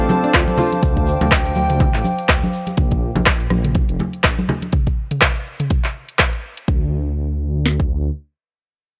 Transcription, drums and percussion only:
0.09 high conga loud
0.09 low conga medium
0.09 shaker loud
0.23 closed hi-hat soft
0.23 shaker soft
0.33 kick loud
0.33 cross-stick loud
0.33 clap loud
0.33 closed hi-hat medium
0.33 shaker soft
0.48 high conga medium
0.48 shaker soft
0.57 low conga loud
0.57 shaker medium
0.72 closed hi-hat soft
0.72 high conga medium
0.72 shaker soft
0.82 kick loud
0.82 closed hi-hat medium
0.82 mid tom medium
0.82 shaker medium
0.97 kick medium
0.97 closed hi-hat soft
0.97 shaker soft
1.07 shaker medium
1.21 closed hi-hat soft
1.21 mid tom medium
1.21 high conga medium
1.21 low conga medium
1.21 shaker soft
1.31 kick loud
1.31 cross-stick loud
1.31 clap loud
1.31 closed hi-hat medium
1.31 shaker soft
1.45 closed hi-hat soft
1.45 shaker soft
1.55 high conga medium
1.55 shaker medium
1.70 closed hi-hat soft
1.70 mid tom loud
1.70 shaker soft
1.79 kick loud
1.79 closed hi-hat medium
1.79 high conga medium
1.79 low conga loud
1.79 shaker soft
1.94 clap soft
1.94 closed hi-hat soft
1.94 shaker soft
2.04 high conga medium
2.04 shaker loud
2.18 closed hi-hat soft
2.18 shaker soft
2.29 kick loud
2.29 cross-stick loud
2.29 clap loud
2.29 closed hi-hat medium
2.29 shaker soft
2.43 high conga medium
2.43 shaker soft
2.53 shaker medium
2.67 closed hi-hat soft
2.67 high conga medium
2.67 shaker soft
2.77 kick loud
2.77 closed hi-hat medium
2.77 mid tom medium
2.91 kick medium
2.91 closed hi-hat soft
3.15 closed hi-hat soft
3.15 high conga medium
3.15 low conga medium
3.26 kick loud
3.26 cross-stick loud
3.26 clap loud
3.26 closed hi-hat medium
3.40 closed hi-hat soft
3.50 cross-stick medium
3.50 high conga medium
3.65 closed hi-hat soft
3.65 mid tom loud
3.75 kick loud
3.75 closed hi-hat medium
3.75 high conga medium
3.89 closed hi-hat soft
3.99 high conga medium
3.99 low conga medium
4.13 closed hi-hat soft
4.24 kick loud
4.24 cross-stick loud
4.24 clap loud
4.24 closed hi-hat medium
4.39 high conga medium
4.49 low conga loud
4.62 closed hi-hat soft
4.62 high conga medium
4.73 kick loud
4.73 closed hi-hat medium
4.73 mid tom medium
4.87 kick medium
4.87 closed hi-hat soft
5.11 closed hi-hat soft
5.11 mid tom medium
5.21 kick loud
5.21 cross-stick loud
5.21 clap loud
5.21 closed hi-hat medium
5.36 closed hi-hat soft
5.60 closed hi-hat soft
5.60 mid tom loud
5.70 kick loud
5.70 closed hi-hat medium
5.84 clap soft
5.84 closed hi-hat soft
6.09 closed hi-hat soft
6.19 kick loud
6.19 cross-stick loud
6.19 clap loud
6.19 closed hi-hat medium
6.33 closed hi-hat soft
6.57 closed hi-hat soft
6.68 kick loud
7.66 snare medium
7.80 kick medium

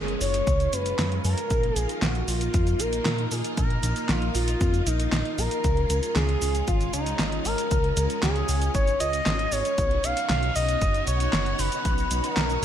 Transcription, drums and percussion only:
0.08 closed hi-hat soft
0.21 open hi-hat medium
0.21 cabasa medium
0.34 closed hi-hat medium
0.34 cabasa soft
0.47 kick loud
0.47 closed hi-hat medium
0.47 cabasa soft
0.60 closed hi-hat soft
0.60 cabasa soft
0.73 closed hi-hat medium
0.73 cabasa medium
0.86 closed hi-hat medium
0.86 cabasa soft
0.99 snare loud
0.99 clap medium
0.99 closed hi-hat medium
0.99 cabasa soft
1.12 closed hi-hat soft
1.25 open hi-hat medium
1.25 cabasa medium
1.38 closed hi-hat medium
1.38 cabasa soft
1.50 kick loud
1.50 closed hi-hat medium
1.50 cabasa soft
1.63 closed hi-hat soft
1.76 closed hi-hat medium
1.76 cabasa medium
1.89 closed hi-hat medium
1.89 cabasa soft
2.02 snare loud
2.02 clap medium
2.02 closed hi-hat medium
2.02 cabasa soft
2.15 closed hi-hat soft
2.28 open hi-hat medium
2.28 cabasa medium
2.41 closed hi-hat medium
2.41 cabasa soft
2.54 kick loud
2.54 closed hi-hat medium
2.54 cabasa soft
2.67 closed hi-hat soft
2.67 cabasa soft
2.80 closed hi-hat medium
2.80 cabasa medium
2.93 closed hi-hat medium
2.93 cabasa soft
3.06 snare loud
3.06 clap medium
3.06 closed hi-hat medium
3.06 cabasa soft
3.18 closed hi-hat soft
3.31 open hi-hat medium
3.31 cabasa medium
3.44 closed hi-hat medium
3.44 cabasa soft
3.57 kick loud
3.57 closed hi-hat medium
3.57 cabasa soft
3.70 closed hi-hat soft
3.83 closed hi-hat medium
3.83 cabasa medium
3.96 closed hi-hat medium
3.96 cabasa soft
4.09 snare loud
4.09 clap medium
4.09 closed hi-hat medium
4.09 cabasa soft
4.22 closed hi-hat soft
4.35 open hi-hat medium
4.35 cabasa medium
4.48 closed hi-hat medium
4.48 cabasa soft
4.61 kick loud
4.61 closed hi-hat medium
4.61 cabasa soft
4.74 closed hi-hat soft
4.74 cabasa soft
4.87 closed hi-hat medium
4.87 cabasa medium
5.00 closed hi-hat medium
5.00 cabasa soft
5.12 snare loud
5.12 clap medium
5.12 closed hi-hat medium
5.12 cabasa soft
5.25 closed hi-hat soft
5.38 open hi-hat medium
5.38 cabasa medium
5.51 closed hi-hat medium
5.51 cabasa soft
5.64 kick loud
5.64 closed hi-hat medium
5.64 cabasa soft
5.77 closed hi-hat soft
5.90 closed hi-hat medium
5.90 cabasa medium
6.03 closed hi-hat soft
6.03 cabasa soft
6.16 snare loud
6.16 clap medium
6.16 closed hi-hat soft
6.16 cabasa soft
6.29 closed hi-hat soft
6.42 open hi-hat medium
6.42 cabasa medium
6.55 closed hi-hat medium
6.55 cabasa soft
6.68 kick loud
6.68 closed hi-hat medium
6.68 cabasa soft
6.81 closed hi-hat soft
6.81 cabasa soft
6.93 closed hi-hat medium
6.93 cabasa medium
7.06 closed hi-hat soft
7.06 cabasa soft
7.19 snare loud
7.19 clap loud
7.19 closed hi-hat medium
7.19 cabasa soft
7.32 closed hi-hat soft
7.45 open hi-hat medium
7.45 cabasa medium
7.58 closed hi-hat medium
7.58 cabasa soft
7.71 kick loud
7.71 closed hi-hat medium
7.71 cabasa soft
7.84 closed hi-hat soft
7.97 closed hi-hat medium
7.97 cabasa medium
8.10 closed hi-hat medium
8.10 cabasa soft
8.23 snare loud
8.23 clap loud
8.23 closed hi-hat medium
8.23 cabasa soft
8.36 closed hi-hat soft
8.49 open hi-hat medium
8.49 cabasa medium
8.62 closed hi-hat medium
8.62 cabasa soft
8.75 kick loud
8.75 closed hi-hat medium
8.75 cabasa soft
8.87 closed hi-hat soft
8.87 cabasa soft
9.00 closed hi-hat medium
9.00 cabasa medium
9.13 closed hi-hat medium
9.13 cabasa soft
9.26 snare loud
9.26 clap loud
9.26 closed hi-hat soft
9.26 cabasa soft
9.39 closed hi-hat soft
9.52 open hi-hat medium
9.52 cabasa medium
9.65 closed hi-hat medium
9.65 cabasa soft
9.78 kick loud
9.78 closed hi-hat medium
9.78 cabasa soft
9.91 closed hi-hat soft
10.04 closed hi-hat medium
10.04 cabasa medium
10.17 closed hi-hat medium
10.17 cabasa soft
10.30 snare loud
10.30 clap loud
10.30 closed hi-hat medium
10.30 cabasa soft
10.43 closed hi-hat soft
10.56 open hi-hat medium
10.56 cabasa medium
10.69 closed hi-hat medium
10.69 cabasa soft
10.81 kick loud
10.81 closed hi-hat medium
10.81 cabasa soft
10.94 closed hi-hat soft
10.94 cabasa soft
11.07 closed hi-hat medium
11.07 cabasa medium
11.20 closed hi-hat soft
11.20 cabasa soft
11.33 snare loud
11.33 clap loud
11.33 closed hi-hat medium
11.33 cabasa soft
11.46 closed hi-hat soft
11.59 open hi-hat medium
11.59 cabasa medium
11.72 closed hi-hat medium
11.72 cabasa soft
11.85 kick loud
11.85 closed hi-hat medium
11.85 cabasa soft
11.98 closed hi-hat soft
11.98 cabasa soft
12.11 closed hi-hat medium
12.11 cabasa medium
12.24 closed hi-hat medium
12.24 cabasa soft
12.37 snare loud
12.37 clap loud
12.37 closed hi-hat medium
12.37 cabasa soft
12.50 closed hi-hat soft
12.50 cabasa soft

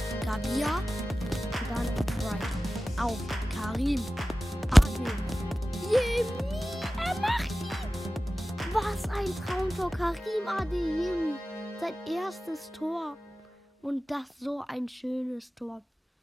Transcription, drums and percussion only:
0.11 closed hi-hat medium
0.22 kick loud
0.22 closed hi-hat medium
0.33 closed hi-hat medium
0.44 open hi-hat loud
0.55 closed hi-hat medium
0.66 kick loud
0.66 clap loud
0.66 closed hi-hat medium
0.77 closed hi-hat medium
0.88 open hi-hat medium
0.99 closed hi-hat medium
1.10 kick loud
1.10 closed hi-hat medium
1.21 closed hi-hat medium
1.21 high conga medium
1.32 open hi-hat loud
1.43 closed hi-hat medium
1.54 kick loud
1.54 clap loud
1.54 closed hi-hat medium
1.65 closed hi-hat medium
1.76 kick medium
1.76 open hi-hat medium
1.76 high conga medium
1.87 closed hi-hat medium
1.98 kick loud
1.98 closed hi-hat medium
2.09 clap soft
2.09 closed hi-hat medium
2.20 open hi-hat loud
2.31 closed hi-hat medium
2.31 high conga medium
2.42 kick loud
2.42 clap loud
2.42 closed hi-hat medium
2.54 snare medium
2.54 closed hi-hat medium
2.54 high conga medium
2.65 snare medium
2.65 open hi-hat medium
2.76 snare medium
2.76 closed hi-hat medium
2.87 kick loud
2.87 closed hi-hat medium
2.87 crash medium
2.98 closed hi-hat medium
3.09 open hi-hat loud
3.20 closed hi-hat medium
3.31 kick loud
3.31 clap loud
3.31 closed hi-hat medium
3.42 closed hi-hat medium
3.53 open hi-hat medium
3.64 closed hi-hat medium
3.75 kick loud
3.75 closed hi-hat medium
3.86 closed hi-hat medium
3.97 open hi-hat loud
4.08 closed hi-hat medium
4.19 kick loud
4.19 clap loud
4.19 closed hi-hat medium
4.30 closed hi-hat medium
4.41 open hi-hat medium
4.52 closed hi-hat medium
4.63 kick loud
4.63 closed hi-hat medium
4.74 closed hi-hat medium
4.85 open hi-hat loud
4.96 closed hi-hat medium
5.07 kick loud
5.07 clap loud
5.07 closed hi-hat medium
5.18 closed hi-hat medium
5.29 kick medium
5.29 open hi-hat medium
5.40 closed hi-hat medium
5.51 kick loud
5.51 closed hi-hat medium
5.62 closed hi-hat medium
5.73 open hi-hat loud
5.84 closed hi-hat medium
5.95 kick loud
5.95 clap loud
5.95 closed hi-hat medium
6.06 closed hi-hat medium
6.17 open hi-hat medium
6.29 closed hi-hat medium
6.40 kick loud
6.40 closed hi-hat medium
6.51 closed hi-hat medium
6.62 open hi-hat loud
6.73 closed hi-hat medium
6.84 kick loud
6.84 clap loud
6.84 closed hi-hat medium
6.95 closed hi-hat medium
7.06 open hi-hat medium
7.17 closed hi-hat medium
7.28 kick loud
7.28 closed hi-hat medium
7.39 closed hi-hat medium
7.50 open hi-hat loud
7.61 closed hi-hat medium
7.72 kick loud
7.72 clap loud
7.72 closed hi-hat medium
7.83 closed hi-hat medium
7.94 open hi-hat medium
8.05 closed hi-hat medium
8.16 kick loud
8.16 closed hi-hat medium
8.27 closed hi-hat medium
8.38 open hi-hat loud
8.49 closed hi-hat medium
8.60 kick loud
8.60 clap loud
8.60 closed hi-hat medium
8.71 closed hi-hat medium
8.82 kick medium
8.82 open hi-hat medium
8.93 closed hi-hat medium
9.04 kick loud
9.04 closed hi-hat medium
9.15 clap soft
9.15 closed hi-hat medium
9.26 open hi-hat loud
9.37 closed hi-hat medium
9.48 kick loud
9.48 clap loud
9.48 closed hi-hat medium
9.59 closed hi-hat medium
9.70 open hi-hat medium
9.81 closed hi-hat medium
9.92 kick loud
10.59 kick loud

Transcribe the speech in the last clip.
Gabia und dann Bright auf Karim Ade. Jemi, macht ihn. Was ein Traumtor. Karim Ade Jemi. Sein erstes Tor. Und das so ein schönes Tor.